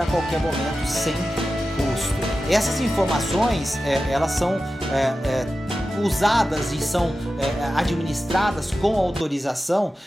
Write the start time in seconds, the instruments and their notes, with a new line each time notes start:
0.07 fingered electric bass D2, steel-string acoustic guitar D3 A3 D4 E4, tonewheel organ D4 E4 A4 D5, grand piano E4 A4 D5, accordion A5, kick, ride
0.28 fingered electric bass D2, steel-string acoustic guitar A3 D4 E4, ride
0.32 accordion G5
0.40 kick
0.50 fingered electric bass D2, steel-string acoustic guitar D3 A3 D4 E4, snare, ride
0.71 fingered electric bass B1, steel-string acoustic guitar D4 E4, accordion F#5, ride
0.75 steel-string acoustic guitar A3
0.83 kick
0.92 fingered electric bass A1, steel-string acoustic guitar A2 E3 A3 C#4, tonewheel organ C#4 E4 A4 C#5, grand piano E4 A4 C#5, accordion E5, ride
0.96 steel-string acoustic guitar E4
1.14 fingered electric bass A1, steel-string acoustic guitar C#4 E4, grand piano E4 A4 C#5, ride
1.18 steel-string acoustic guitar A3
1.36 fingered electric bass A1, clean electric guitar A2, steel-string acoustic guitar E3 A3 C#4, grand piano E4 A4 C#5, snare, ride
1.40 steel-string acoustic guitar E4
1.57 fingered electric bass F#1, steel-string acoustic guitar A3 C#4 E4, ride
1.78 fingered electric bass G1, steel-string acoustic guitar G2 D3 G3 B3 D4 G4, tonewheel organ D4 G4 B4 D5, grand piano G4 B4 D5, kick, ride
2.00 fingered electric bass G1, steel-string acoustic guitar B3 D4 G4, ride
2.05 steel-string acoustic guitar G3
2.11 kick, snare
2.21 fingered electric bass G1, steel-string acoustic guitar G3 B3 D4, snare, ride
2.25 steel-string acoustic guitar G4
2.33 kick
2.43 fingered electric bass G1, steel-string acoustic guitar G3 B3 D4 G4, ride
2.64 fingered electric bass D2, steel-string acoustic guitar D3 A3 D4 E4, tonewheel organ D4 E4 A4 D5, grand piano E4 A4 D5, ride
2.85 fingered electric bass G1, steel-string acoustic guitar A3 D4 E4, grand piano E4 A4 C#5, ride
3.06 fingered electric bass A1, clean electric guitar A2, steel-string acoustic guitar E3 A3 C#4 E4, tonewheel organ C#4 E4 A4 C#5, grand piano E4 A4 C#5, snare, ride
3.28 fingered electric bass A1, steel-string acoustic guitar A3 C#4 E4, snare
3.42 snare
3.50 fingered electric bass D2, steel-string acoustic guitar D3 A3 D4 F#4, kick, crash
3.72 fingered electric bass D2, steel-string acoustic guitar A3 D4 F#4, accordion A5, closed hi-hat
3.93 fingered electric bass D2, steel-string acoustic guitar D3 A3 D4 F#4, snare, closed hi-hat
4.05 kick
4.15 fingered electric bass D2, steel-string acoustic guitar A3 D4 F#4, accordion F#5, closed hi-hat
4.36 fingered electric bass B2, steel-string acoustic guitar D3 A3 D4 F#4, kick, closed hi-hat
4.58 fingered electric bass D2, steel-string acoustic guitar A3 D4 F#4, accordion F#5, closed hi-hat
4.80 fingered electric bass D2, steel-string acoustic guitar D3 A3 D4 F#4, accordion F#5, snare, closed hi-hat
5.02 fingered electric bass B2, steel-string acoustic guitar A3 D4 F#4, accordion D5, closed hi-hat
5.24 fingered electric bass A1, steel-string acoustic guitar A2 D3 A3 D4 E4, kick, closed hi-hat
5.46 fingered electric bass A1, steel-string acoustic guitar A3 D4 E4, accordion E5, closed hi-hat
5.67 fingered electric bass G2, steel-string acoustic guitar D3 A3 D4 E4, accordion F#5, snare, closed hi-hat
5.79 kick
5.89 steel-string acoustic guitar A3 D4 E4, accordion E5, closed hi-hat
6.10 fingered electric bass A1, steel-string acoustic guitar A2 D3 A3 D4 E4, kick, closed hi-hat
6.31 fingered electric bass A1, steel-string acoustic guitar A3 D4 E4, closed hi-hat
6.53 fingered electric bass A1, steel-string acoustic guitar D3 A3 D4 E4, snare, closed hi-hat
6.59 upright piano F#4
6.75 fingered electric bass A1, steel-string acoustic guitar A3 D4 E4, closed hi-hat
6.81 upright piano A4
6.97 fingered electric bass A#1, steel-string acoustic guitar A#2 F3 A#3 D4 F4, kick, closed hi-hat
7.03 upright piano A#4
7.19 fingered electric bass A#1, steel-string acoustic guitar A#3 D4 F4, closed hi-hat
7.25 upright piano B4
7.41 fingered electric bass A#1, clean electric guitar D3, steel-string acoustic guitar F3 A#3 D4 F4, upright piano D5, snare, closed hi-hat
7.53 kick
7.62 fingered electric bass A#1, steel-string acoustic guitar A#3 D4 F4, closed hi-hat
7.84 fingered electric bass G2, steel-string acoustic guitar A#2 F3 A#3 D4 F4, kick, closed hi-hat
8.06 fingered electric bass A#1, steel-string acoustic guitar A#3 D4 F4, closed hi-hat
8.28 fingered electric bass E1, clean electric guitar D3, steel-string acoustic guitar F3 A#3 D4 F4, snare, closed hi-hat
8.49 fingered electric bass F1, clean electric guitar F3, steel-string acoustic guitar A3 C4 G4, closed hi-hat
8.71 fingered electric bass F1, steel-string acoustic guitar F3 A3 C4 G4, kick, closed hi-hat
8.93 fingered electric bass F1, steel-string acoustic guitar A3 C4 G4, closed hi-hat
9.14 fingered electric bass D2, steel-string acoustic guitar F3 A3 C4 G4, snare, closed hi-hat